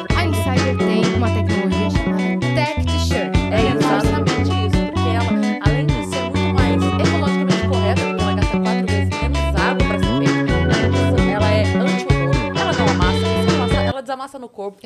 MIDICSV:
0, 0, Header, 1, 6, 480
1, 0, Start_track
1, 0, Key_signature, 3, "minor"
1, 0, Tempo, 461184
1, 106, Time_signature, 7, 2, 24, 8
1, 14486, End_track
2, 0, Start_track
2, 0, Title_t, "Lead electric guitar"
2, 0, Program_c, 0, 29
2, 13325, Note_on_c, 0, 71, 74
2, 13388, Note_off_c, 0, 71, 0
2, 13564, Note_on_c, 0, 69, 77
2, 14299, Note_off_c, 0, 69, 0
2, 14299, Note_on_c, 0, 74, 86
2, 14486, Note_off_c, 0, 74, 0
2, 14486, End_track
3, 0, Start_track
3, 0, Title_t, "Clean electric guitar"
3, 0, Program_c, 1, 27
3, 102, Note_on_c, 1, 61, 73
3, 251, Note_off_c, 1, 61, 0
3, 342, Note_on_c, 1, 64, 65
3, 491, Note_off_c, 1, 64, 0
3, 578, Note_on_c, 1, 61, 69
3, 729, Note_off_c, 1, 61, 0
3, 823, Note_on_c, 1, 61, 67
3, 973, Note_off_c, 1, 61, 0
3, 1065, Note_on_c, 1, 57, 83
3, 1214, Note_off_c, 1, 57, 0
3, 1302, Note_on_c, 1, 64, 64
3, 1453, Note_off_c, 1, 64, 0
3, 1550, Note_on_c, 1, 61, 67
3, 1699, Note_off_c, 1, 61, 0
3, 1789, Note_on_c, 1, 64, 70
3, 1938, Note_off_c, 1, 64, 0
3, 2030, Note_on_c, 1, 61, 62
3, 2179, Note_off_c, 1, 61, 0
3, 2277, Note_on_c, 1, 59, 64
3, 2424, Note_off_c, 1, 59, 0
3, 2521, Note_on_c, 1, 61, 68
3, 2668, Note_off_c, 1, 61, 0
3, 2758, Note_on_c, 1, 62, 61
3, 2906, Note_off_c, 1, 62, 0
3, 2992, Note_on_c, 1, 64, 67
3, 3142, Note_off_c, 1, 64, 0
3, 3237, Note_on_c, 1, 61, 71
3, 3385, Note_off_c, 1, 61, 0
3, 3475, Note_on_c, 1, 62, 75
3, 3624, Note_off_c, 1, 62, 0
3, 3719, Note_on_c, 1, 66, 72
3, 3867, Note_off_c, 1, 66, 0
3, 3965, Note_on_c, 1, 62, 72
3, 4112, Note_off_c, 1, 62, 0
3, 4213, Note_on_c, 1, 62, 70
3, 4357, Note_off_c, 1, 62, 0
3, 4449, Note_on_c, 1, 59, 79
3, 4594, Note_off_c, 1, 59, 0
3, 4692, Note_on_c, 1, 66, 63
3, 4837, Note_off_c, 1, 66, 0
3, 4937, Note_on_c, 1, 62, 74
3, 5080, Note_off_c, 1, 62, 0
3, 5171, Note_on_c, 1, 66, 73
3, 5316, Note_off_c, 1, 66, 0
3, 5414, Note_on_c, 1, 62, 60
3, 5558, Note_off_c, 1, 62, 0
3, 5650, Note_on_c, 1, 59, 61
3, 5795, Note_off_c, 1, 59, 0
3, 5891, Note_on_c, 1, 61, 65
3, 6035, Note_off_c, 1, 61, 0
3, 6135, Note_on_c, 1, 62, 70
3, 6278, Note_off_c, 1, 62, 0
3, 6374, Note_on_c, 1, 64, 78
3, 6518, Note_off_c, 1, 64, 0
3, 6619, Note_on_c, 1, 62, 80
3, 6761, Note_off_c, 1, 62, 0
3, 6870, Note_on_c, 1, 62, 88
3, 7009, Note_off_c, 1, 62, 0
3, 7097, Note_on_c, 1, 66, 72
3, 7240, Note_off_c, 1, 66, 0
3, 7342, Note_on_c, 1, 61, 74
3, 7483, Note_off_c, 1, 61, 0
3, 7573, Note_on_c, 1, 61, 72
3, 7716, Note_off_c, 1, 61, 0
3, 7809, Note_on_c, 1, 57, 81
3, 7954, Note_off_c, 1, 57, 0
3, 8054, Note_on_c, 1, 64, 69
3, 8197, Note_off_c, 1, 64, 0
3, 8289, Note_on_c, 1, 62, 75
3, 8433, Note_off_c, 1, 62, 0
3, 8521, Note_on_c, 1, 66, 73
3, 8667, Note_off_c, 1, 66, 0
3, 8761, Note_on_c, 1, 62, 74
3, 8907, Note_off_c, 1, 62, 0
3, 9004, Note_on_c, 1, 59, 73
3, 9149, Note_off_c, 1, 59, 0
3, 9238, Note_on_c, 1, 61, 70
3, 9385, Note_off_c, 1, 61, 0
3, 9488, Note_on_c, 1, 62, 71
3, 9632, Note_off_c, 1, 62, 0
3, 9727, Note_on_c, 1, 64, 72
3, 9871, Note_off_c, 1, 64, 0
3, 9968, Note_on_c, 1, 62, 80
3, 10112, Note_off_c, 1, 62, 0
3, 10203, Note_on_c, 1, 61, 79
3, 10348, Note_off_c, 1, 61, 0
3, 10439, Note_on_c, 1, 64, 77
3, 10585, Note_off_c, 1, 64, 0
3, 10673, Note_on_c, 1, 61, 77
3, 10821, Note_off_c, 1, 61, 0
3, 10905, Note_on_c, 1, 61, 78
3, 11055, Note_off_c, 1, 61, 0
3, 11143, Note_on_c, 1, 57, 91
3, 11294, Note_off_c, 1, 57, 0
3, 11381, Note_on_c, 1, 64, 78
3, 11532, Note_off_c, 1, 64, 0
3, 11634, Note_on_c, 1, 61, 78
3, 11781, Note_off_c, 1, 61, 0
3, 11872, Note_on_c, 1, 64, 77
3, 12020, Note_off_c, 1, 64, 0
3, 12113, Note_on_c, 1, 61, 69
3, 12260, Note_off_c, 1, 61, 0
3, 12346, Note_on_c, 1, 59, 69
3, 12495, Note_off_c, 1, 59, 0
3, 12587, Note_on_c, 1, 61, 70
3, 12736, Note_off_c, 1, 61, 0
3, 12831, Note_on_c, 1, 62, 73
3, 12978, Note_off_c, 1, 62, 0
3, 13067, Note_on_c, 1, 64, 77
3, 13215, Note_off_c, 1, 64, 0
3, 13309, Note_on_c, 1, 61, 75
3, 13457, Note_off_c, 1, 61, 0
3, 13551, Note_on_c, 1, 62, 76
3, 13698, Note_off_c, 1, 62, 0
3, 13788, Note_on_c, 1, 64, 73
3, 13935, Note_off_c, 1, 64, 0
3, 14028, Note_on_c, 1, 62, 80
3, 14175, Note_off_c, 1, 62, 0
3, 14266, Note_on_c, 1, 61, 69
3, 14413, Note_off_c, 1, 61, 0
3, 14486, End_track
4, 0, Start_track
4, 0, Title_t, "Tonewheel organ"
4, 0, Program_c, 2, 16
4, 103, Note_on_c, 2, 56, 41
4, 112, Note_on_c, 2, 57, 41
4, 116, Note_on_c, 2, 64, 50
4, 426, Note_off_c, 2, 56, 0
4, 431, Note_off_c, 2, 57, 0
4, 433, Note_off_c, 2, 64, 0
4, 593, Note_on_c, 2, 68, 102
4, 831, Note_on_c, 2, 66, 89
4, 834, Note_on_c, 2, 56, 47
4, 840, Note_off_c, 2, 68, 0
4, 843, Note_on_c, 2, 57, 40
4, 849, Note_on_c, 2, 64, 48
4, 1050, Note_off_c, 2, 56, 0
4, 1055, Note_off_c, 2, 57, 0
4, 1059, Note_off_c, 2, 64, 0
4, 1280, Note_off_c, 2, 66, 0
4, 1294, Note_on_c, 2, 64, 81
4, 1528, Note_off_c, 2, 64, 0
4, 1530, Note_on_c, 2, 61, 67
4, 1778, Note_on_c, 2, 62, 75
4, 1792, Note_off_c, 2, 61, 0
4, 2022, Note_on_c, 2, 64, 72
4, 2036, Note_off_c, 2, 62, 0
4, 2179, Note_off_c, 2, 64, 0
4, 2189, Note_on_c, 2, 62, 76
4, 2346, Note_on_c, 2, 64, 61
4, 2360, Note_off_c, 2, 62, 0
4, 2576, Note_off_c, 2, 64, 0
4, 3722, Note_on_c, 2, 50, 44
4, 3731, Note_on_c, 2, 57, 41
4, 3737, Note_on_c, 2, 61, 52
4, 3981, Note_on_c, 2, 69, 102
4, 4197, Note_off_c, 2, 69, 0
4, 4216, Note_on_c, 2, 68, 101
4, 4408, Note_off_c, 2, 50, 0
4, 4413, Note_off_c, 2, 57, 0
4, 4416, Note_off_c, 2, 61, 0
4, 4465, Note_on_c, 2, 50, 39
4, 4465, Note_on_c, 2, 57, 35
4, 4472, Note_on_c, 2, 61, 38
4, 4672, Note_off_c, 2, 50, 0
4, 4672, Note_off_c, 2, 57, 0
4, 4674, Note_on_c, 2, 66, 82
4, 4676, Note_off_c, 2, 61, 0
4, 4706, Note_off_c, 2, 68, 0
4, 4899, Note_on_c, 2, 62, 66
4, 4903, Note_off_c, 2, 66, 0
4, 5133, Note_on_c, 2, 64, 80
4, 5135, Note_off_c, 2, 62, 0
4, 5376, Note_on_c, 2, 62, 85
4, 5397, Note_off_c, 2, 64, 0
4, 5553, Note_on_c, 2, 61, 76
4, 5557, Note_off_c, 2, 62, 0
4, 5708, Note_off_c, 2, 61, 0
4, 5717, Note_on_c, 2, 62, 68
4, 5944, Note_off_c, 2, 62, 0
4, 6605, Note_on_c, 2, 66, 71
4, 6847, Note_on_c, 2, 52, 47
4, 6850, Note_on_c, 2, 68, 74
4, 6851, Note_on_c, 2, 54, 47
4, 6853, Note_off_c, 2, 66, 0
4, 6856, Note_on_c, 2, 61, 50
4, 7165, Note_off_c, 2, 52, 0
4, 7168, Note_off_c, 2, 54, 0
4, 7170, Note_off_c, 2, 61, 0
4, 7576, Note_on_c, 2, 66, 102
4, 7588, Note_off_c, 2, 68, 0
4, 8248, Note_off_c, 2, 66, 0
4, 8290, Note_on_c, 2, 69, 88
4, 8510, Note_off_c, 2, 69, 0
4, 9981, Note_on_c, 2, 71, 79
4, 10194, Note_off_c, 2, 71, 0
4, 10220, Note_on_c, 2, 73, 96
4, 10887, Note_off_c, 2, 73, 0
4, 10906, Note_on_c, 2, 49, 54
4, 10907, Note_on_c, 2, 54, 45
4, 10916, Note_on_c, 2, 59, 57
4, 10936, Note_on_c, 2, 71, 90
4, 11644, Note_on_c, 2, 69, 65
4, 11667, Note_off_c, 2, 71, 0
4, 11857, Note_off_c, 2, 49, 0
4, 11860, Note_off_c, 2, 54, 0
4, 11862, Note_off_c, 2, 59, 0
4, 11863, Note_off_c, 2, 69, 0
4, 11870, Note_on_c, 2, 49, 54
4, 11872, Note_on_c, 2, 54, 46
4, 11875, Note_on_c, 2, 59, 57
4, 12088, Note_off_c, 2, 49, 0
4, 12090, Note_off_c, 2, 54, 0
4, 12091, Note_off_c, 2, 59, 0
4, 12107, Note_on_c, 2, 66, 79
4, 12593, Note_on_c, 2, 73, 94
4, 12605, Note_off_c, 2, 66, 0
4, 13039, Note_off_c, 2, 73, 0
4, 13076, Note_on_c, 2, 71, 90
4, 13520, Note_off_c, 2, 71, 0
4, 14486, End_track
5, 0, Start_track
5, 0, Title_t, "Picked electric bass"
5, 0, Program_c, 3, 34
5, 107, Note_on_c, 3, 42, 89
5, 424, Note_off_c, 3, 42, 0
5, 471, Note_on_c, 3, 42, 69
5, 788, Note_off_c, 3, 42, 0
5, 830, Note_on_c, 3, 54, 68
5, 1148, Note_off_c, 3, 54, 0
5, 1190, Note_on_c, 3, 42, 79
5, 1556, Note_on_c, 3, 54, 76
5, 1572, Note_off_c, 3, 42, 0
5, 1786, Note_on_c, 3, 42, 81
5, 1802, Note_off_c, 3, 54, 0
5, 2002, Note_off_c, 3, 42, 0
5, 2149, Note_on_c, 3, 54, 84
5, 2470, Note_off_c, 3, 54, 0
5, 2517, Note_on_c, 3, 47, 76
5, 2730, Note_off_c, 3, 47, 0
5, 2882, Note_on_c, 3, 40, 74
5, 3234, Note_on_c, 3, 54, 79
5, 3249, Note_off_c, 3, 40, 0
5, 3482, Note_on_c, 3, 42, 85
5, 3498, Note_off_c, 3, 54, 0
5, 3837, Note_on_c, 3, 50, 74
5, 3852, Note_off_c, 3, 42, 0
5, 4156, Note_off_c, 3, 50, 0
5, 4206, Note_on_c, 3, 42, 70
5, 4416, Note_off_c, 3, 42, 0
5, 4557, Note_on_c, 3, 42, 77
5, 4876, Note_off_c, 3, 42, 0
5, 4927, Note_on_c, 3, 54, 77
5, 5032, Note_off_c, 3, 54, 0
5, 5156, Note_on_c, 3, 42, 82
5, 5476, Note_off_c, 3, 42, 0
5, 5520, Note_on_c, 3, 56, 89
5, 5733, Note_off_c, 3, 56, 0
5, 5889, Note_on_c, 3, 50, 83
5, 6241, Note_off_c, 3, 50, 0
5, 6241, Note_on_c, 3, 42, 77
5, 6558, Note_off_c, 3, 42, 0
5, 6601, Note_on_c, 3, 42, 85
5, 6813, Note_off_c, 3, 42, 0
5, 6847, Note_on_c, 3, 42, 84
5, 7161, Note_off_c, 3, 42, 0
5, 7204, Note_on_c, 3, 42, 76
5, 7520, Note_off_c, 3, 42, 0
5, 7556, Note_on_c, 3, 54, 84
5, 7875, Note_off_c, 3, 54, 0
5, 7929, Note_on_c, 3, 42, 81
5, 8291, Note_on_c, 3, 54, 71
5, 8307, Note_off_c, 3, 42, 0
5, 8522, Note_on_c, 3, 42, 88
5, 8537, Note_off_c, 3, 54, 0
5, 8732, Note_off_c, 3, 42, 0
5, 8883, Note_on_c, 3, 54, 86
5, 9197, Note_off_c, 3, 54, 0
5, 9243, Note_on_c, 3, 42, 82
5, 9452, Note_off_c, 3, 42, 0
5, 9593, Note_on_c, 3, 37, 89
5, 9959, Note_on_c, 3, 54, 84
5, 9975, Note_off_c, 3, 37, 0
5, 10203, Note_on_c, 3, 42, 90
5, 10218, Note_off_c, 3, 54, 0
5, 10560, Note_off_c, 3, 42, 0
5, 10560, Note_on_c, 3, 49, 78
5, 10874, Note_off_c, 3, 49, 0
5, 10918, Note_on_c, 3, 40, 84
5, 11128, Note_off_c, 3, 40, 0
5, 11269, Note_on_c, 3, 42, 86
5, 11588, Note_off_c, 3, 42, 0
5, 11631, Note_on_c, 3, 54, 74
5, 11739, Note_off_c, 3, 54, 0
5, 11858, Note_on_c, 3, 42, 82
5, 12181, Note_off_c, 3, 42, 0
5, 12226, Note_on_c, 3, 54, 94
5, 12440, Note_off_c, 3, 54, 0
5, 12592, Note_on_c, 3, 49, 92
5, 12945, Note_off_c, 3, 49, 0
5, 12945, Note_on_c, 3, 42, 87
5, 13264, Note_off_c, 3, 42, 0
5, 13307, Note_on_c, 3, 42, 91
5, 13520, Note_off_c, 3, 42, 0
5, 13551, Note_on_c, 3, 42, 88
5, 13867, Note_off_c, 3, 42, 0
5, 13903, Note_on_c, 3, 42, 81
5, 14222, Note_off_c, 3, 42, 0
5, 14272, Note_on_c, 3, 42, 85
5, 14486, Note_off_c, 3, 42, 0
5, 14486, End_track
6, 0, Start_track
6, 0, Title_t, "Drums"
6, 103, Note_on_c, 9, 42, 83
6, 105, Note_on_c, 9, 36, 90
6, 207, Note_off_c, 9, 42, 0
6, 210, Note_off_c, 9, 36, 0
6, 348, Note_on_c, 9, 42, 55
6, 452, Note_off_c, 9, 42, 0
6, 588, Note_on_c, 9, 38, 86
6, 588, Note_on_c, 9, 42, 74
6, 692, Note_off_c, 9, 38, 0
6, 692, Note_off_c, 9, 42, 0
6, 831, Note_on_c, 9, 42, 52
6, 935, Note_off_c, 9, 42, 0
6, 1069, Note_on_c, 9, 38, 99
6, 1069, Note_on_c, 9, 42, 68
6, 1173, Note_off_c, 9, 38, 0
6, 1173, Note_off_c, 9, 42, 0
6, 1314, Note_on_c, 9, 42, 55
6, 1418, Note_off_c, 9, 42, 0
6, 1552, Note_on_c, 9, 38, 26
6, 1552, Note_on_c, 9, 42, 63
6, 1657, Note_off_c, 9, 38, 0
6, 1657, Note_off_c, 9, 42, 0
6, 1791, Note_on_c, 9, 42, 53
6, 1895, Note_off_c, 9, 42, 0
6, 2028, Note_on_c, 9, 42, 67
6, 2035, Note_on_c, 9, 36, 88
6, 2132, Note_off_c, 9, 42, 0
6, 2139, Note_off_c, 9, 36, 0
6, 2275, Note_on_c, 9, 42, 46
6, 2379, Note_off_c, 9, 42, 0
6, 2515, Note_on_c, 9, 42, 63
6, 2619, Note_off_c, 9, 42, 0
6, 2762, Note_on_c, 9, 42, 51
6, 2866, Note_off_c, 9, 42, 0
6, 2998, Note_on_c, 9, 42, 65
6, 3103, Note_off_c, 9, 42, 0
6, 3244, Note_on_c, 9, 42, 53
6, 3348, Note_off_c, 9, 42, 0
6, 3482, Note_on_c, 9, 42, 72
6, 3484, Note_on_c, 9, 36, 92
6, 3586, Note_off_c, 9, 42, 0
6, 3588, Note_off_c, 9, 36, 0
6, 3723, Note_on_c, 9, 38, 30
6, 3723, Note_on_c, 9, 42, 54
6, 3725, Note_on_c, 9, 36, 59
6, 3827, Note_off_c, 9, 38, 0
6, 3827, Note_off_c, 9, 42, 0
6, 3829, Note_off_c, 9, 36, 0
6, 3959, Note_on_c, 9, 38, 93
6, 3959, Note_on_c, 9, 42, 67
6, 4063, Note_off_c, 9, 38, 0
6, 4063, Note_off_c, 9, 42, 0
6, 4205, Note_on_c, 9, 38, 27
6, 4205, Note_on_c, 9, 42, 49
6, 4206, Note_on_c, 9, 36, 66
6, 4309, Note_off_c, 9, 38, 0
6, 4309, Note_off_c, 9, 42, 0
6, 4310, Note_off_c, 9, 36, 0
6, 4442, Note_on_c, 9, 38, 96
6, 4442, Note_on_c, 9, 42, 77
6, 4546, Note_off_c, 9, 38, 0
6, 4546, Note_off_c, 9, 42, 0
6, 4681, Note_on_c, 9, 42, 53
6, 4785, Note_off_c, 9, 42, 0
6, 4922, Note_on_c, 9, 42, 72
6, 4926, Note_on_c, 9, 36, 91
6, 5026, Note_off_c, 9, 42, 0
6, 5030, Note_off_c, 9, 36, 0
6, 5165, Note_on_c, 9, 42, 59
6, 5269, Note_off_c, 9, 42, 0
6, 5412, Note_on_c, 9, 42, 62
6, 5516, Note_off_c, 9, 42, 0
6, 5647, Note_on_c, 9, 42, 57
6, 5751, Note_off_c, 9, 42, 0
6, 5887, Note_on_c, 9, 42, 74
6, 5888, Note_on_c, 9, 36, 92
6, 5991, Note_off_c, 9, 42, 0
6, 5992, Note_off_c, 9, 36, 0
6, 6128, Note_on_c, 9, 42, 54
6, 6129, Note_on_c, 9, 36, 71
6, 6232, Note_off_c, 9, 42, 0
6, 6233, Note_off_c, 9, 36, 0
6, 6369, Note_on_c, 9, 38, 31
6, 6369, Note_on_c, 9, 42, 65
6, 6474, Note_off_c, 9, 38, 0
6, 6474, Note_off_c, 9, 42, 0
6, 6613, Note_on_c, 9, 42, 57
6, 6717, Note_off_c, 9, 42, 0
6, 6850, Note_on_c, 9, 36, 93
6, 6850, Note_on_c, 9, 42, 68
6, 6954, Note_off_c, 9, 36, 0
6, 6954, Note_off_c, 9, 42, 0
6, 7088, Note_on_c, 9, 42, 53
6, 7192, Note_off_c, 9, 42, 0
6, 7326, Note_on_c, 9, 38, 102
6, 7326, Note_on_c, 9, 42, 73
6, 7430, Note_off_c, 9, 38, 0
6, 7430, Note_off_c, 9, 42, 0
6, 7565, Note_on_c, 9, 42, 51
6, 7669, Note_off_c, 9, 42, 0
6, 7802, Note_on_c, 9, 38, 101
6, 7802, Note_on_c, 9, 42, 65
6, 7906, Note_off_c, 9, 38, 0
6, 7906, Note_off_c, 9, 42, 0
6, 8043, Note_on_c, 9, 42, 53
6, 8147, Note_off_c, 9, 42, 0
6, 8284, Note_on_c, 9, 38, 27
6, 8284, Note_on_c, 9, 42, 78
6, 8388, Note_off_c, 9, 38, 0
6, 8388, Note_off_c, 9, 42, 0
6, 8527, Note_on_c, 9, 42, 62
6, 8631, Note_off_c, 9, 42, 0
6, 8765, Note_on_c, 9, 36, 92
6, 8765, Note_on_c, 9, 42, 75
6, 8869, Note_off_c, 9, 36, 0
6, 8869, Note_off_c, 9, 42, 0
6, 9008, Note_on_c, 9, 42, 57
6, 9112, Note_off_c, 9, 42, 0
6, 9243, Note_on_c, 9, 42, 86
6, 9347, Note_off_c, 9, 42, 0
6, 9485, Note_on_c, 9, 38, 31
6, 9485, Note_on_c, 9, 42, 58
6, 9589, Note_off_c, 9, 38, 0
6, 9589, Note_off_c, 9, 42, 0
6, 9723, Note_on_c, 9, 42, 69
6, 9827, Note_off_c, 9, 42, 0
6, 9958, Note_on_c, 9, 38, 32
6, 9958, Note_on_c, 9, 42, 58
6, 10062, Note_off_c, 9, 38, 0
6, 10062, Note_off_c, 9, 42, 0
6, 10198, Note_on_c, 9, 42, 77
6, 10199, Note_on_c, 9, 36, 111
6, 10302, Note_off_c, 9, 42, 0
6, 10303, Note_off_c, 9, 36, 0
6, 10439, Note_on_c, 9, 36, 68
6, 10442, Note_on_c, 9, 42, 53
6, 10543, Note_off_c, 9, 36, 0
6, 10546, Note_off_c, 9, 42, 0
6, 10677, Note_on_c, 9, 38, 99
6, 10677, Note_on_c, 9, 42, 75
6, 10782, Note_off_c, 9, 38, 0
6, 10782, Note_off_c, 9, 42, 0
6, 10917, Note_on_c, 9, 36, 63
6, 10917, Note_on_c, 9, 42, 52
6, 11021, Note_off_c, 9, 36, 0
6, 11021, Note_off_c, 9, 42, 0
6, 11159, Note_on_c, 9, 38, 87
6, 11159, Note_on_c, 9, 42, 66
6, 11263, Note_off_c, 9, 38, 0
6, 11263, Note_off_c, 9, 42, 0
6, 11396, Note_on_c, 9, 38, 33
6, 11396, Note_on_c, 9, 42, 52
6, 11501, Note_off_c, 9, 38, 0
6, 11501, Note_off_c, 9, 42, 0
6, 11632, Note_on_c, 9, 42, 69
6, 11635, Note_on_c, 9, 36, 92
6, 11736, Note_off_c, 9, 42, 0
6, 11739, Note_off_c, 9, 36, 0
6, 11879, Note_on_c, 9, 38, 31
6, 11879, Note_on_c, 9, 42, 58
6, 11983, Note_off_c, 9, 38, 0
6, 11983, Note_off_c, 9, 42, 0
6, 12116, Note_on_c, 9, 42, 68
6, 12221, Note_off_c, 9, 42, 0
6, 12359, Note_on_c, 9, 38, 33
6, 12359, Note_on_c, 9, 42, 55
6, 12463, Note_off_c, 9, 38, 0
6, 12463, Note_off_c, 9, 42, 0
6, 12589, Note_on_c, 9, 42, 79
6, 12593, Note_on_c, 9, 36, 93
6, 12693, Note_off_c, 9, 42, 0
6, 12697, Note_off_c, 9, 36, 0
6, 12832, Note_on_c, 9, 38, 34
6, 12832, Note_on_c, 9, 42, 57
6, 12833, Note_on_c, 9, 36, 74
6, 12936, Note_off_c, 9, 38, 0
6, 12936, Note_off_c, 9, 42, 0
6, 12937, Note_off_c, 9, 36, 0
6, 13071, Note_on_c, 9, 38, 54
6, 13175, Note_off_c, 9, 38, 0
6, 13230, Note_on_c, 9, 38, 55
6, 13334, Note_off_c, 9, 38, 0
6, 13386, Note_on_c, 9, 38, 92
6, 13491, Note_off_c, 9, 38, 0
6, 13545, Note_on_c, 9, 49, 96
6, 13550, Note_on_c, 9, 36, 104
6, 13649, Note_off_c, 9, 49, 0
6, 13654, Note_off_c, 9, 36, 0
6, 13789, Note_on_c, 9, 42, 55
6, 13893, Note_off_c, 9, 42, 0
6, 14031, Note_on_c, 9, 38, 100
6, 14031, Note_on_c, 9, 42, 74
6, 14135, Note_off_c, 9, 38, 0
6, 14135, Note_off_c, 9, 42, 0
6, 14271, Note_on_c, 9, 36, 65
6, 14272, Note_on_c, 9, 42, 52
6, 14375, Note_off_c, 9, 36, 0
6, 14376, Note_off_c, 9, 42, 0
6, 14486, End_track
0, 0, End_of_file